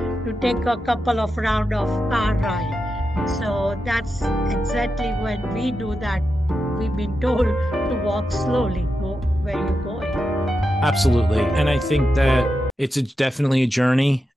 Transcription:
Already playing: F1 F4
0.41 F#3 A#3 C#4 F4
0.57 D#2
1.47 G#1
1.79 F#3 A#3 C4 D#4
2.23 G#1
2.39 A#1
2.43 A5
2.72 F5
2.99 D2
3.14 A1 F3 A3 C4 D4
3.30 F1
4.06 F1
4.20 E1 E3 G3 A#3 D4 G5
4.54 A#4
4.69 D5
4.99 F#5
5.12 A1
5.43 E3 G3 B3 E4
5.88 D#2
6.04 D2
6.49 C2 F3 A3 C4 D4
6.94 D2
7.27 A#4
7.40 D#2
7.44 C5
7.72 G#3 C4 D#4 F4 D5
7.85 F2
7.90 D#5
8.31 C2 G#3 C4 D#4 G4
8.76 A#1
9.22 D2
9.53 G3 A#3 D4 F4
9.68 D#2
10.02 D5
10.13 F2 G3 A#3 D4 F4
10.18 D#5
10.48 F#5
10.58 G2
10.63 G5
10.93 F5
11.03 D#2
11.08 D#5
11.35 G#3 C4 E4 F4 D5
11.49 D2 C5
11.80 E4, muted upright bass stroke
11.94 C2
11.99 G#4
12.26 G#3 B3 F4 G4 C5
12.40 C#2
12.45 B4

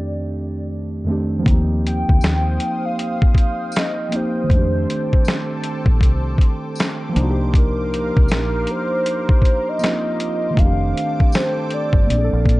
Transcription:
Already playing: F2 D#3 A3 C4 D4 G4 D5
1.04 F2 D#3 A3
1.09 C4 D4 G4
1.39 F3 A#3
1.46 D#2 C4 C5 F5 G5 D#6, kick, closed hi-hat
1.50 D#4 G4
1.87 G5, closed hi-hat
2.09 D2, kick
2.21 D#2, snare, closed hi-hat, tambourine
2.60 closed hi-hat
2.85 F5
2.99 closed hi-hat
3.22 kick
3.35 kick, closed hi-hat
3.72 tambourine
3.76 D#5, snare, closed hi-hat
4.09 F3 A#3, closed hi-hat
4.13 C4 D#4 G4 C5
4.44 D#3 G#3
4.50 F2 A3 C4 A4 C5 D6, kick, closed hi-hat
4.55 D4 G4
4.90 closed hi-hat
5.13 kick
5.25 snare, closed hi-hat, tambourine
5.64 closed hi-hat
5.86 A#1, kick
6.01 C2, kick, closed hi-hat
6.38 kick, closed hi-hat
6.75 tambourine
6.80 snare, closed hi-hat
7.09 F3 A#3
7.15 C2 D4 A#4 F5, closed hi-hat
7.20 D#4 F#4
7.30 G4
7.54 A#4, kick, closed hi-hat
7.94 closed hi-hat
8.17 C2, kick
8.28 A#1, snare, closed hi-hat, tambourine
8.67 C5, closed hi-hat
9.06 closed hi-hat
9.29 kick
9.42 kick, closed hi-hat
9.69 D#5
9.79 F3 A#3 C4, tambourine
9.84 D#4 F4, snare, closed hi-hat
10.20 closed hi-hat
10.50 D#3 A3
10.57 F1 C4 A4 F5 G5 D6, kick, closed hi-hat
10.61 D4 G4
10.97 closed hi-hat
11.20 kick
11.32 C5, snare, closed hi-hat, tambourine
11.70 D5, closed hi-hat
11.93 G1, kick
12.03 F3 A#3
12.08 A#1 A#3 C4 F5 A5, closed hi-hat
12.14 D4 G#4
12.24 A4
12.33 A#1
12.46 A#2, kick, closed hi-hat

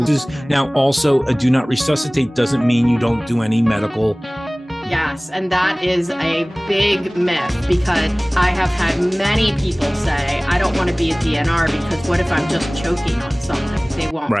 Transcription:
0.05 D#3 C#4 D#4 F#5
0.17 F#4
0.28 high conga
0.51 C#4
0.64 high conga
0.74 D#5
0.97 A#4, high conga
1.10 F#4
1.21 A#4, low conga
1.34 C#4, high conga
1.80 C#5, high conga
1.91 D#4
2.03 F#4
2.14 high conga
2.38 C#4
2.50 high conga
2.61 D#5
2.84 A#4, high conga
2.97 F#4
3.07 A#4, low conga
3.20 C#4, high conga
3.66 C#5, high conga
3.77 D#4, riser
3.90 F#4
4.01 high conga
4.24 C#4
4.36 high conga
4.47 D#5
4.70 A#4, high conga
4.83 F#4
4.93 A#4, low conga
5.06 C#4, high conga
5.52 C#5, high conga
5.63 D#4
5.76 F#4
5.86 high conga
6.10 C#4
6.22 high conga
6.33 D#5
6.56 A#4, high conga
6.69 F#4
6.80 A#4, low conga
6.92 C#4, high conga
7.38 C#5
7.49 A#1 A#3 G#4 C#5, kick, closed hi-hat, impact, shaker
7.62 C#4, shaker
7.72 kick, closed hi-hat, ride
7.85 shaker
7.96 G#3, snare, clap, closed hi-hat, shaker
8.08 snare, shaker
8.19 A#4, closed hi-hat, ride
8.31 snare, shaker
8.42 F4, kick, closed hi-hat, shaker
8.55 C#4, ride, shaker
8.65 F4, kick, open hi-hat, ride
8.78 G#3, shaker
8.89 snare, clap, closed hi-hat, shaker
9.01 snare, shaker
9.12 closed hi-hat, ride
9.25 C#2 G#4, shaker
9.35 A#3, kick, closed hi-hat, shaker
9.48 C#4, shaker
9.58 kick, closed hi-hat, ride
9.71 F1, closed hi-hat, shaker
9.82 G#3, snare, clap, closed hi-hat, shaker
9.95 snare, shaker
10.04 A#4, kick, closed hi-hat, ride
10.18 snare, shaker
10.28 F4, closed hi-hat, shaker
10.41 C#4, shaker
10.51 A#1 F4, kick, closed hi-hat, ride
10.64 G#3, snare, ride, shaker
10.75 snare, clap, closed hi-hat, shaker
10.87 snare, shaker
10.98 closed hi-hat, ride
11.11 A#1 G#4, snare, shaker
11.21 A#3 A#4, kick, closed hi-hat, shaker
11.34 C#4, shaker
11.44 kick, closed hi-hat, ride
11.57 F1, shaker
11.68 G#3, snare, clap, closed hi-hat, shaker
11.80 snare, shaker
11.91 A#4, closed hi-hat, ride
12.04 snare, shaker
12.14 F4, kick, closed hi-hat, shaker
12.27 C#4, snare, ride, shaker
12.37 D#2 F4, snare, closed hi-hat, ride
12.49 G#3, snare, closed hi-hat, shaker
12.60 G#1, snare, clap, closed hi-hat, shaker
12.73 snare, shaker
12.84 closed hi-hat, ride
12.97 G#4, shaker
13.08 A#3, kick, closed hi-hat, shaker
13.20 C#4, shaker
13.31 kick, closed hi-hat, ride
13.43 F1, closed hi-hat, shaker
13.53 G#3, snare, clap, closed hi-hat, shaker
13.66 snare, shaker
13.77 A#4, kick, closed hi-hat, ride
13.90 snare, shaker
14.00 F4, closed hi-hat, shaker

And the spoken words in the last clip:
Mm-hmm. Now, also, a do not resuscitate doesn't mean you don't do any medical. Yes, and that is a big myth because I have had many people say, I don't want to be a DNR because what if I'm just choking on something? They won't, right.